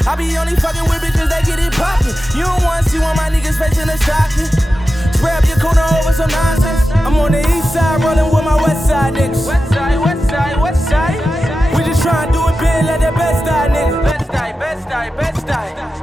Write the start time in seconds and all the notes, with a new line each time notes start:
0.56 A1 A2
0.73 C3
0.89 G2 E4
1.08 C3
1.15 A3
1.21 C5
1.25 C2
1.43 A2
1.60 A1
1.77 E3
1.94 A1
2.12 C3 E5
2.29 G2
2.46 C3
2.63 C2
2.81 A2
2.98 A1
3.15 E3
3.33 A1
3.50 C3
3.67 G2
3.84 C3
4.01 C2
4.19 A2
4.36 A1
4.53 E3
4.70 A1
4.87 C3
5.05 G2
5.22 C3
5.39 C2
5.57 A2
5.74 A1
5.91 E3
6.08 A1
6.25 C3
6.43 G2
6.60 C3
6.77 C2
6.95 A2
7.12 A1
7.29 E3
7.46 A1
7.64 C3
7.81 G2
7.98 C3
8.15 C2
8.32 A2
8.50 A1
8.67 E3
8.84 A1
9.02 C3
9.19 G2
9.36 C3
9.53 C2
9.70 A2
9.88 A1
10.05 E3
10.22 A1
10.39 C3
10.57 A1
10.74 E2
10.91 A1
11.08 E3
11.16 B4
11.26 E3
11.43 C3
11.60 A1
11.77 C3
11.94 G2
12.12 C3
12.29 C2
12.46 E2
12.64 A1
12.81 E3
12.98 A1
13.15 C3
13.33 G2
13.50 C3
13.67 C2
13.84 E2
14.02 A1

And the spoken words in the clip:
I be only fucking with bitches that get it poppin'. You don't wanna see one of my niggas facing a stocking. Grab your corner over some nonsense. I'm on the east side, rolling with my west side niggas. West side, west side, west side. We just tryna do it big like that best side nigga. Best side, best side, best side.